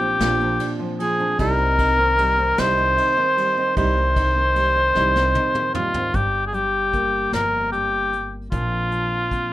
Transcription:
0.00 0.16 A#1 medium
0.00 0.19 A#2 medium
0.00 0.19 F3 medium
0.00 0.78 F3 medium
0.00 1.00 C4 medium
0.00 0.39 C4 medium
0.00 0.19 D4 medium
0.00 0.40 D4 medium
0.00 0.73 G4 loud
0.20 0.58 A#1 medium
0.20 1.38 A#2 medium
0.20 0.98 F3 medium
0.20 0.59 D4 medium
0.20 snare medium
0.20 ride medium
0.40 0.79 C4 medium
0.40 1.19 D4 medium
0.60 1.39 D4 medium
0.60 ride medium
0.79 1.34 F3 medium
0.79 1.18 C4 medium
0.99 1.39 F3 medium
0.99 2.18 C4 medium
0.99 1.37 G#4 medium
0.99 ride soft
1.20 1.47 C4 medium
1.20 1.35 D4 medium
1.38 2.54 C2 loud
1.38 1.98 C3 medium
1.38 2.17 G3 medium
1.38 1.77 D#4 medium
1.38 2.61 A#4 loud
1.38 kick medium
1.38 ride medium
1.59 1.97 C4 medium
1.59 2.38 D#4 medium
1.79 2.57 D#4 medium
1.79 kick medium
1.79 ride medium
1.98 3.16 D#3 medium
1.98 2.36 C4 medium
2.18 2.56 G3 medium
2.18 3.37 C4 medium
2.18 ride medium
2.38 2.76 C4 medium
2.38 2.77 D#4 medium
2.57 2.96 C2 medium
2.57 3.17 C3 medium
2.57 3.36 G3 medium
2.57 2.96 D#4 medium
2.57 3.76 C5 loud
2.57 snare medium
2.57 ride medium
2.78 3.16 C4 medium
2.78 3.56 D#4 medium
2.97 3.75 D#4 medium
2.97 ride soft
3.17 4.35 D#3 medium
3.17 3.55 C4 medium
3.37 3.75 G3 medium
3.37 3.73 C4 medium
3.37 ride soft
3.57 3.95 C4 medium
3.57 3.72 D#4 medium
3.76 4.92 C2 loud
3.76 4.36 C3 medium
3.76 4.54 G3 medium
3.76 4.15 D#4 medium
3.76 5.71 C5 loud
3.76 kick medium
3.76 ride medium
3.97 4.34 C4 medium
3.97 4.75 D#4 medium
4.16 4.95 D#4 medium
4.16 kick medium
4.16 ride medium
4.36 5.54 D#3 medium
4.36 4.74 C4 medium
4.56 4.94 G3 medium
4.56 6.09 C4 medium
4.56 ride medium
4.76 5.14 C4 medium
4.76 5.15 D#4 medium
4.95 5.33 C2 medium
4.95 5.55 C3 medium
4.95 5.74 G3 medium
4.95 5.34 D#4 medium
4.95 snare medium
5.16 5.54 C4 medium
5.16 6.10 D#4 medium
5.16 snare medium
5.35 6.22 D#4 medium
5.35 high tom medium
5.55 6.15 D#3 medium
5.55 5.94 C4 soft
5.55 mid tom medium
5.75 5.94 A#2 medium
5.75 6.23 G3 medium
5.75 6.17 F4 medium
5.75 mid tom medium
5.94 6.13 G#2 medium
5.94 6.23 C4 medium
5.94 floor tom medium
6.14 7.29 G1 medium
6.14 7.32 G2 medium
6.14 6.47 G4 medium
6.14 kick medium
6.14 closed hi-hat medium
6.47 6.56 G#4 medium
6.53 8.47 G3 medium
6.53 7.33 G4 medium
6.53 closed hi-hat soft
6.93 8.47 A#3 medium
6.93 kick medium
6.93 closed hi-hat medium
7.32 8.48 G1 medium
7.32 7.72 F2 medium
7.32 7.70 A#4 loud
7.32 snare medium
7.32 closed hi-hat medium
7.72 8.12 G2 medium
7.72 8.35 G4 medium
7.72 closed hi-hat soft
8.13 closed hi-hat soft
8.51 9.53 A#1 medium
8.51 9.53 A#2 medium
8.51 8.90 F3 medium
8.51 9.32 C4 medium
8.51 9.53 D4 medium
8.51 9.53 F4 medium
8.51 kick medium
8.51 closed hi-hat medium
8.92 9.53 F3 medium
8.92 closed hi-hat soft
9.31 9.53 C4 medium
9.31 kick medium
9.31 closed hi-hat soft

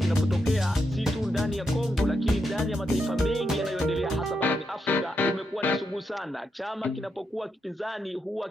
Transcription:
0.00 0.38 G2 medium
0.00 0.43 D#3 medium
0.00 0.11 F3 medium
0.00 0.43 A#3 medium
0.00 0.43 D4 medium
0.00 snare medium
0.00 shekere soft
0.15 0.41 D#3 medium
0.15 closed hi-hat medium
0.15 high conga medium
0.15 shekere medium
0.31 snare soft
0.31 high conga medium
0.46 0.72 G2 medium
0.46 0.71 C3 medium
0.46 open hi-hat medium
0.46 low conga medium
0.46 shekere soft
0.61 shekere medium
0.75 1.01 C3 loud
0.75 1.01 D#3 medium
0.75 kick medium
0.75 closed hi-hat medium
0.75 shekere medium
0.92 high conga medium
1.06 1.32 D3 medium
1.06 snare medium
1.06 closed hi-hat medium
1.06 high conga loud
1.06 low conga medium
1.06 shekere medium
1.22 1.47 A#2 loud
1.22 shekere soft
1.36 1.63 D#3 medium
1.36 closed hi-hat medium
1.36 high conga medium
1.36 shekere medium
1.52 closed hi-hat soft
1.52 high conga medium
1.66 1.92 C3 medium
1.66 1.93 D#3 medium
1.66 snare soft
1.66 closed hi-hat medium
1.66 low conga medium
1.66 shekere medium
1.83 closed hi-hat soft
1.83 shekere soft
1.97 2.87 D#3 medium
1.97 2.23 G3 medium
1.97 2.88 A#3 soft
1.97 2.89 D4 medium
1.97 kick medium
1.97 closed hi-hat medium
2.28 2.53 F3 medium
2.28 kick medium
2.28 snare medium
2.28 closed hi-hat medium
2.28 high conga medium
2.28 low conga medium
2.44 snare medium
2.58 2.84 D#3 medium
2.58 closed hi-hat medium
2.58 high conga medium
2.74 closed hi-hat soft
2.74 high conga medium
2.88 3.14 C3 medium
2.88 3.17 D#3 soft
2.88 3.17 A#3 soft
2.88 3.17 D4 medium
2.88 open hi-hat medium
2.88 low conga medium
3.00 3.20 D#5 loud
3.04 closed hi-hat soft
3.19 3.45 D#3 medium
3.19 3.40 A#4 loud
3.19 kick medium
3.19 closed hi-hat medium
3.35 closed hi-hat soft
3.40 3.60 G4 medium
3.49 3.75 D3 medium
3.49 snare medium
3.49 closed hi-hat medium
3.49 high conga loud
3.58 3.62 D5 medium
3.62 3.81 D#5 medium
3.62 snare soft
3.62 closed hi-hat soft
3.79 4.05 D#3 medium
3.79 4.01 A#4 loud
3.79 closed hi-hat medium
3.79 high conga medium
3.96 high conga medium
4.03 4.22 G4 medium
4.10 4.36 D#3 medium
4.10 closed hi-hat soft
4.10 low conga medium
4.23 4.41 G4 loud
4.23 closed hi-hat soft
4.42 4.52 C3 medium
4.42 4.52 D#3 medium
4.42 4.52 G3 medium
4.42 4.52 G4 loud
4.42 4.52 A#4 loud
4.42 4.52 C5 loud
4.87 4.97 C3 medium
4.87 4.97 D#3 medium
4.87 4.97 G3 medium
4.87 4.98 G4 medium
4.87 4.98 A#4 medium
4.87 4.98 C5 medium
5.18 5.28 C3 medium
5.18 5.28 D#3 medium
5.18 5.28 G3 medium
5.18 5.28 G4 medium
5.18 5.28 A#4 medium
5.18 5.28 C5 medium
5.63 5.73 C3 medium
5.63 5.73 D#3 medium
5.63 5.73 G3 medium
5.63 5.73 G4 medium
5.63 5.73 A#4 medium
5.63 5.73 C5 medium
6.85 7.03 C3 medium

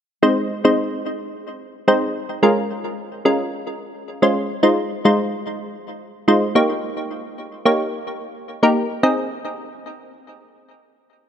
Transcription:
0.23 0.54 G#3 medium
0.23 0.54 C4 medium
0.23 0.54 D#4 medium
0.23 0.54 C5 medium
0.65 1.47 G#3 medium
0.65 1.48 C4 medium
0.65 1.48 D#4 medium
0.65 1.48 C5 medium
1.88 2.30 G#3 medium
1.88 2.30 C4 medium
1.88 2.30 D#4 medium
1.88 2.30 C5 medium
2.43 3.05 G#3 medium
2.43 3.05 C#4 medium
2.43 3.05 F4 medium
2.43 3.05 A#4 loud
3.25 3.98 G#3 medium
3.25 3.98 C#4 medium
3.25 3.99 F4 medium
3.25 3.99 A#4 loud
4.22 4.53 G#3 medium
4.22 4.53 C#4 medium
4.22 4.53 F4 medium
4.22 4.54 C5 loud
4.63 4.94 G#3 medium
4.63 4.94 D#4 medium
4.63 4.94 F4 medium
4.63 4.94 C5 loud
5.05 5.88 G#3 medium
5.05 5.88 D#4 medium
5.05 5.88 F4 medium
5.05 5.88 C5 loud
6.28 6.55 G#3 medium
6.28 6.54 D#4 medium
6.28 6.56 F4 medium
6.28 6.56 C5 medium
6.55 7.44 A#3 medium
6.55 7.44 D#4 medium
6.55 7.44 G4 medium
6.55 7.44 C#5 loud
7.65 8.39 A#3 medium
7.65 8.39 D#4 medium
7.65 8.39 G4 medium
7.65 8.39 C#5 loud
8.63 8.94 A#3 medium
8.63 8.94 D#4 medium
8.63 8.94 G4 medium
8.63 8.94 A#4 loud
9.03 9.29 C4 medium
9.03 9.29 D#4 medium
9.03 9.29 G#4 medium
9.03 9.29 D#5 medium

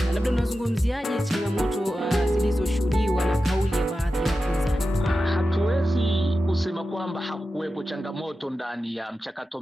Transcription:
0.00 0.47 B1 medium
0.00 0.49 G3 medium
0.00 0.49 E4 medium
0.00 0.50 F#4 medium
0.00 0.50 B4 medium
0.12 shaker soft
0.25 shaker soft
0.38 kick loud
0.51 shaker medium
0.65 mid tom medium
0.65 shaker soft
0.77 0.89 B1 medium
0.77 kick loud
0.77 shaker soft
1.03 1.19 B3 medium
1.03 1.19 D4 medium
1.03 1.20 A4 medium
1.03 1.20 C#5 loud
1.03 shaker medium
1.19 mid tom medium
1.19 shaker soft
1.31 1.60 E4 loud
1.31 snare medium
1.31 shaker soft
1.45 mid tom medium
1.45 shaker soft
1.57 1.69 F#1 medium
1.57 1.73 B3 medium
1.57 1.73 D4 medium
1.57 1.86 F#4 loud
1.57 1.74 A4 medium
1.57 1.74 B4 loud
1.57 shaker medium
1.73 shaker soft
1.86 2.13 A4 loud
1.86 shaker soft
1.98 3.16 A3 medium
1.98 3.15 B3 medium
1.98 3.16 D4 medium
1.98 3.17 B4 medium
2.11 2.61 B1 medium
2.11 2.95 G#4 loud
2.11 kick loud
2.11 snare medium
2.11 shaker medium
2.27 shaker soft
2.40 shaker soft
2.65 3.68 B1 medium
2.65 shaker medium
2.81 shaker soft
2.92 4.49 A4 loud
2.92 kick loud
2.92 shaker soft
3.08 shaker soft
3.18 3.34 B3 medium
3.18 3.34 D4 medium
3.18 3.34 A4 medium
3.18 3.35 C#5 loud
3.18 shaker medium
3.33 mid tom medium
3.33 shaker soft
3.46 snare medium
3.46 shaker soft
3.60 mid tom medium
3.60 shaker soft
3.72 3.84 F#1 loud
3.72 3.87 B3 loud
3.72 3.88 D4 medium
3.72 3.88 A4 medium
3.72 3.88 B4 loud
3.72 shaker medium
3.88 shaker soft
3.99 4.20 F#1 medium
3.99 kick medium
3.99 shaker soft
4.13 4.23 B3 medium
4.13 4.23 D4 medium
4.13 4.24 A4 medium
4.13 4.24 B4 medium
4.13 shaker soft
4.25 5.02 F#1 medium
4.25 4.36 B3 medium
4.25 4.37 D4 medium
4.25 4.37 A4 medium
4.25 4.37 C#5 medium
4.25 kick loud
4.25 snare medium
4.25 shaker medium
4.40 4.76 B3 medium
4.40 4.76 D4 medium
4.40 4.77 A4 medium
4.40 4.77 C#5 medium
4.40 shaker soft
4.54 shaker soft
4.67 kick loud
4.67 shaker soft
4.79 5.03 G3 medium
4.79 5.04 E4 medium
4.79 5.06 F#4 medium
4.79 5.08 D5 medium
4.79 shaker medium
4.94 mid tom medium
4.94 shaker soft
5.04 6.63 E2 medium
5.04 8.18 G3 medium
5.04 8.20 E4 medium
5.04 8.22 F#4 medium
5.04 kick loud
5.08 8.22 E4 medium
5.08 8.24 D5 loud

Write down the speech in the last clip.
Uh, labda unazungumziaje changamoto uh, zilizoshuhudiwa na kauli ya baadhi ya wapinzani? Hatuwezi kusema kwamba hakukuwepo changamoto ndani ya mchakato